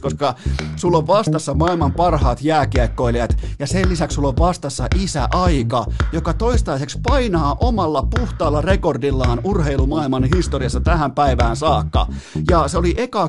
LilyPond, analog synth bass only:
\new Staff \with { instrumentName = "Analog synth bass" } { \clef bass \time 4/4 \key aes \mixolydian \tempo 4 = 111 ees,16 r8 des,16 ees,8 ees,8 ees16 ees16 r16 ees,16 r16 f,16 aes,,16 a,,16 | bes,,16 r8 aes,,16 aes,,8 bes,,8 r16 aes,,16 r16 bes,,16 bes,,8 a,,8 | bes,,16 r8 aes,,16 bes,,8 bes,,8 bes,16 bes,16 r16 bes,,16 r16 des,16 aes,,16 a,,16 | bes,,16 r8 aes,,16 aes,,8 bes,,8 r16 aes,,16 r16 bes,,16 bes,,8 a,,8 |
bes,,16 r8 aes,,16 bes,,8 bes,,8 bes,16 bes,16 r16 bes,,16 r16 des,16 des,16 c,16 | des,16 r8 des,16 des,8 ees,8 r16 des,16 r16 ees,16 ees,8 c,8 | }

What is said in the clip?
koska sulla on vastassa maailman parhaat jääkiekkoilijat ja sen lisäksi sulla on vastassa isä Aika, joka toistaiseksi painaa omalla puhtaalla rekordillaan urheilumaailman historiassa tähän päivään saakka. Ja se oli eka